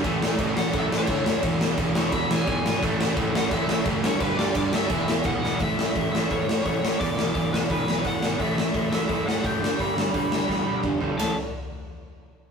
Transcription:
<<
  \new Staff \with { instrumentName = "Lead electric guitar" } { \time 4/4 \key e \mixolydian \tempo 4 = 172 r4. fis''8 e''8 cis''4. | r4. cis'''8 b''8 gis''4. | r4. fis''8 e''4 r8 cis''8 | b'8 d''8 d''8 e''4. fis''4 |
e''4. e''8 cis''4 cis''4 | d''4. b'8 b'4 fis''4 | e''4. e''4 fis''8 g''4 | b''2. r4 |
a''8 r2. r8 | }
  \new Staff \with { instrumentName = "Distorted electric guitar" } { \clef bass \time 4/4 \key e \mixolydian <a, e a>1 | <e, b, e>1 | <a, e a>2.~ <a, e a>8 <g, d g>8~ | <g, d g>2 <e, b, e>2 |
r1 | r1 | r1 | r1 |
r1 | }
  \new Staff \with { instrumentName = "Overdriven electric guitar" } { \clef bass \time 4/4 \key e \mixolydian <a, e a>8 <a, e a>8 <a, e a>8 <a, e a>8 <a, e a>8 <a, e a>8 <a, e a>8 <a, e a>8 | <e, b, e>8 <e, b, e>8 <e, b, e>8 <e, b, e>8 <e, b, e>8 <e, b, e>8 <e, b, e>8 <e, b, e>8 | <a, e a>8 <a, e a>8 <a, e a>8 <a, e a>8 <a, e a>8 <a, e a>8 <a, e a>8 <g, d g>8 | <g, d g>8 <g, d g>8 <g, d g>8 <g, d g>8 <e, b, e>8 <e, b, e>8 <e, b, e>8 <e, b, e>8 |
<a, e a>8 <a, e a>8 <a, e a>8 <a, e a>8 <a, e a>8 <a, e a>8 <a, e a>8 <a, e a>8 | <e, b, e>8 <e, b, e>8 <e, b, e>8 <e, b, e>8 <e, b, e>8 <e, b, e>8 <e, b, e>8 <e, b, e>8 | <a, e a>8 <a, e a>8 <a, e a>8 <a, e a>8 <a, e a>8 <a, e a>8 <a, e a>8 <g, d g>8 | <g, d g>8 <g, d g>8 <g, d g>8 <g, d g>8 <g, d g>8 <g, d g>8 <g, d g>8 <g, d g>8 |
<a, e a>8 r2. r8 | }
  \new Staff \with { instrumentName = "Overdriven electric guitar" } { \clef bass \time 4/4 \key e \mixolydian <a, e a>8 <a, e a>8 <a, e a>8 <a, e a>8 <a, e a>8 <a, e a>8 <a, e a>8 <a, e a>8 | <e, b, e>8 <e, b, e>8 <e, b, e>8 <e, b, e>8 <e, b, e>8 <e, b, e>8 <e, b, e>8 <e, b, e>8 | <a, e a>8 <a, e a>8 <a, e a>8 <a, e a>8 <a, e a>8 <a, e a>8 <a, e a>8 <g, d g>8 | <g, d g>8 <g, d g>8 <g, d g>8 <g, d g>8 <e, b, e>8 <e, b, e>8 <e, b, e>8 <e, b, e>8 |
<a, e a>8 <a, e a>8 <a, e a>8 <a, e a>8 <a, e a>8 <a, e a>8 <a, e a>8 <a, e a>8 | <e, b, e>8 <e, b, e>8 <e, b, e>8 <e, b, e>8 <e, b, e>8 <e, b, e>8 <e, b, e>8 <e, b, e>8 | <a, e a>8 <a, e a>8 <a, e a>8 <a, e a>8 <a, e a>8 <a, e a>8 <a, e a>8 <g, d g>8 | <g, d g>8 <g, d g>8 <g, d g>8 <g, d g>8 <g, d g>8 <g, d g>8 <g, d g>8 <g, d g>8 |
<a, e a>8 r2. r8 | }
  \new Staff \with { instrumentName = "Picked electric bass" } { \clef bass \time 4/4 \key e \mixolydian a,,4 a,,8 a,,8 a,,8 a,,8 d,8 fis,,8 | e,,8 e,,8 e,,8 e,8 e,,8 e,,8 b,,8 gis,,8 | a,,4 a,,8 a,,8 a,,8 a,,8 fis,,8 g,,8 | g,,8 g,,8 g,,8 g,8 e,,8 e,,8 b,,8 e,8 |
a,,8 a,,8 a,,8 a,,8 e,8 a,8 a,,8 a,,8 | e,,8 e,,8 e,,8 e,,8 d,8 b,,8 e,,8 gis,,8 | a,,8 a,,8 a,,8 a,,8 e,8 a,8 a,,8 g,,8 | g,,8 g,,8 g,,8 g,,8 e,,8 d,8 g,,8 g,,8 |
a,,8 r2. r8 | }
  \new DrumStaff \with { instrumentName = "Drums" } \drummode { \time 4/4 <cymc bd>8 sn8 <cymc bd>8 sn8 <cymc bd>8 sn8 <cymc bd>8 sn8 | <cymc bd>8 sn8 <cymc bd>8 sn8 <cymc bd>8 sn8 <cymc bd>8 sn8 | <cymc bd>8 sn8 <cymc bd>8 sn8 <cymc bd>8 sn8 <cymc bd>8 sn8 | <cymc bd>8 sn8 <cymc bd>8 sn8 <cymc bd>8 sn8 <cymc bd>8 sn8 |
<hho bd>8 sn8 <hho bd>8 sn8 <hho bd>8 sn8 <hho bd>8 sn8 | <hho bd>8 sn8 <hho bd>8 sn8 <hho bd>8 sn8 <hho bd>8 sn8 | <hho bd>8 sn8 <hho bd>8 sn8 <hho bd>8 sn8 <hho bd>8 sn8 | <hho bd>8 sn8 <hho bd>8 sn8 <bd sn>8 tommh8 <bd toml>8 tomfh8 |
<rb sn tomfh>4 r4 r4 r4 | }
>>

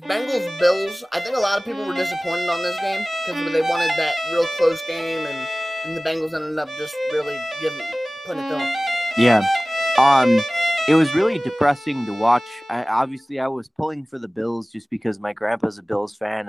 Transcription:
\new Staff \with { instrumentName = "Violin" } { \time 6/8 \key d \minor \tempo 4. = 73 << { d'8 c''16 d''16 e''8 d''8 f''16 c''16 d''8 | cis'8 f''16 g''16 f''8 e''8 g''16 f''16 e''8 | d'8 g''16 a''16 f''8 e''8 d''16 c''16 d''8 | e''2~ e''8 r8 |
d''8 c''16 d''16 e''8 d''8 f''16 c''16 d''8 | cis'8 f''16 g''16 f''8 e''8 g''16 f''16 e''8 | \key a \minor d''8 c''16 d''16 f''8 e''8 d''16 c''16 b'8 | a'2~ a'8 r8 | } \\ { r2. | r2. | r2. | a'4. r4. |
r2. | r2. | r2. | r2. | } >> }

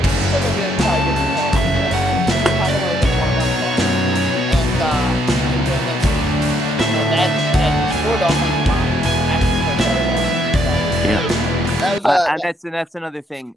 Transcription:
<<
  \new Staff \with { instrumentName = "Lead electric guitar" } { \time 4/4 \key fis \minor \tempo 4 = 80 r4 a''4 e''8 fis''8 e''8 d''8 | cis''4 cis''4 r2 | r4 e''4 fis''8 gis''4. | gis''4 e''4 d''4 r4 | }
  \new Staff \with { instrumentName = "Distorted electric guitar" } { \time 4/4 \key fis \minor <fis, cis fis a cis' fis'>16 <fis a cis' fis'>8 <fis a cis' fis'>16 <fis, cis fis a cis' fis'>8 <fis a cis' fis'>16 <fis a cis' fis'>8 <fis a cis' fis'>16 <fis a cis' fis'>16 <fis a cis' fis'>16 <fis, cis fis a cis' fis'>8 <fis a cis' fis'>16 <fis a cis' fis'>16 | <b, fis b dis' fis'>16 <b dis' fis'>8 <b dis' fis'>16 <b, fis b dis' fis'>8 <fis b dis' fis'>16 <b dis' fis'>8 <b dis' fis'>16 <fis b dis' fis'>16 <b dis' fis'>16 <b, fis b dis' fis'>8 <fis b dis' fis'>16 <b dis' fis'>16 | <d fis a d' fis'>16 <a d' fis'>8 <a d' fis'>16 <d fis a d' fis'>8 <fis a d' fis'>16 <a d' fis'>8 <a d' fis'>16 <fis a d' fis'>16 <a d' fis'>16 <d fis a d' fis'>8 <e gis b e'>16 <gis b e'>16 | <e gis b e'>16 <gis b e'>8 <gis b e'>16 <e gis b e'>8 <e gis b e'>16 <gis b e'>8 <gis b e'>16 <e gis b e'>16 <gis b e'>16 <e gis b e'>8 <e gis b e'>16 <gis b e'>16 | }
  \new Staff \with { instrumentName = "Distorted electric guitar" } { \time 4/4 \key fis \minor <fis, cis fis a cis'>8. <fis a cis'>16 <fis, cis fis a cis'>8 <cis fis a cis'>8. <fis a cis'>16 <cis fis a cis'>8 <fis, cis fis a cis'>16 <fis a cis'>16 <cis fis a cis'>8 | <b, fis b dis'>8. <fis b dis'>16 <b, fis b dis'>8 <b, fis b dis'>8. <fis b dis'>16 <b, fis b dis'>8 <b, fis b dis'>16 <fis b dis'>16 <b, fis b dis'>8 | <d fis a d'>8. <fis a d'>16 <d fis a d'>8 <d fis a d'>8. <fis a d'>16 <d fis a d'>8 <d fis a d'>16 <fis a d'>16 <e gis b e'>8 | <e gis b e'>8. <gis b e'>16 <e gis b e'>8 <e gis b e'>8. <gis b e'>16 <e gis b e'>8 <e gis b e'>16 <gis b e'>16 <e gis b e'>8 | }
  \new Staff \with { instrumentName = "Distorted electric guitar" } { \clef bass \time 4/4 \key fis \minor <fis, cis fis>1 | <b, fis b>1 | <d a d'>2.~ <d a d'>8 <e, b, e>8~ | <e, b, e>2.~ <e, b, e>8 r8 | }
  \new Staff \with { instrumentName = "Picked electric bass" } { \clef bass \time 4/4 \key fis \minor fis,,4 cis,4 fis,,8 fis,,8 fis,,4 | b,,4 fis,4 b,,8 b,,8 cis,4 | d,4 a,4 d,8 d,8 d,8 e,,8 | e,,4 b,,4 e,,8 e,,8 e,,4 | }
  \new DrumStaff \with { instrumentName = "Drums" } \drummode { \time 4/4 <cymc bd>8 hho8 <hho sn>8 hho16 sn16 <hho bd>8 hho8 <hho sn>8 hho8 | <hho bd>8 hho8 <hho sn>8 hho8 <hho bd>8 hho8 <hho sn>8 hho8 | <hho bd>8 hho8 <hho sn>8 hho16 sn16 <hho bd>8 hho8 <hho sn>8 <hho bd>8 | hho8 <hho bd>8 <hho sn>8 hho8 <hho bd>8 hho8 <hho sn>8 hho8 | }
>>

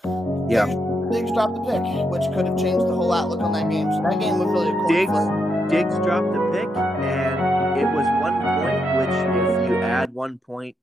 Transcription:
<<
  \new Staff \with { instrumentName = "Violin section" } { \time 4/4 \key fis \mixolydian \tempo 4 = 143 fis''8 dis''8 e''8 fis''4 gis''4. | fis''8 dis''8 e''8 dis''8 cis''4 ais'8 r8 | gis''8 e''8 fis''8 gis''4 ais''4. | gis''8 dis''8 e''8 dis''8 cis''4 b'8 r8 |
fis''8 dis''8 e''8 fis''4 gis''4. | fis''8 dis''8 e''8 dis''8 cis''4 ais'8 r8 | }
  \new Staff \with { instrumentName = "Felt piano" } { \clef bass \time 4/4 \key fis \mixolydian fis,8 cis4 fis8 fis,8 ais4. | fis,8 cis4 fis8 fis,8 ais4. | gis,8 dis4 fis8 gis,8 gis4. | gis,8 dis4 fis8 gis,8 gis4. |
fis,8 cis4 fis8 fis,8 ais4. | fis,8 cis4 fis8 fis,8 ais4. | }
>>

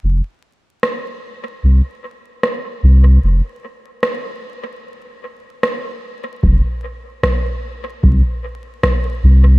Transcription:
<<
  \new Staff \with { instrumentName = "Sub bass" } { \clef bass \time 4/4 \key f \phrygian \tempo 4 = 75 f,,8 r4. c,8 r4 c,8 | f,,8 r2. r8 | f,,8 r4. c,8 r4 c,8 | }
  \new DrumStaff \with { instrumentName = "Drums" } \drummode { \time 4/4 r4 ss4 r4 ss4 | r4 ss4 r4 ss4 | bd4 <bd ss>4 bd4 <bd ss>4 | }
>>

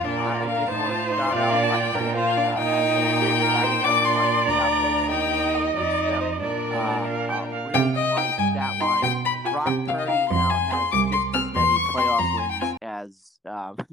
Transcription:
<<
  \new Staff \with { instrumentName = "Violin" } { \time 6/8 \key bes \major \tempo 4. = 94 d''4 f''8 a''4 c'''8 | f''8. a''16 g''4 f''4 | g''2. | d'''8 c'''4 bes''4. |
g''4 ees''8 d''4 c''8 | bes'2~ bes'8 r8 | \key c \minor g''8 ees''8 g''8 aes''8 g''8 c'''8 | g''8 b''8 aes''8 g''8 f''16 ees''16 f''8 |
c'''8 aes''8 c'''8 d'''8 c'''8 f'''8 | c'''8 des'''8 c'''8 bes''8 aes''16 g''16 aes''8 | }
  \new Staff \with { instrumentName = "Viola" } { \time 6/8 \key bes \major bes'4. c''4. | d''4. bes'8 c''8 d''8 | ees''4. g'8 bes'8 c''8 | d''2. |
ees''2. | d''4. f''8 g''8 f''8 | \key c \minor r4 ees'8 r4 ees'8 | r4 f'8 r4 ees'8 |
r4 c'8 r4 c'8 | r4 c'8 r4 c'8 | }
  \new Staff \with { instrumentName = "Violin" } { \time 6/8 \key bes \major d'8 f'8 d'8 ees'8 f'8 ees'8 | f'8 d'8 f'8 d'8 f'8 d'8 | ees'2. | d'4. d'4. |
ees'4. ees'4. | d'2~ d'8 r8 | \key c \minor r4 g'8 r4 g'8 | r4 g'8 r4 g'8 |
r4 aes'8 r4 aes'8 | r4 g'8 r4 f'8 | }
  \new Staff \with { instrumentName = "Cello" } { \clef bass \time 6/8 \key bes \major bes,4. a,4. | bes,4. bes,4. | bes,2. | bes,4. d,4. |
ees,4. f,4. | bes,2~ bes,8 r8 | \key c \minor c4. g,4. | b,4. c4. |
f,4. c,4. | e,4. f,4. | }
>>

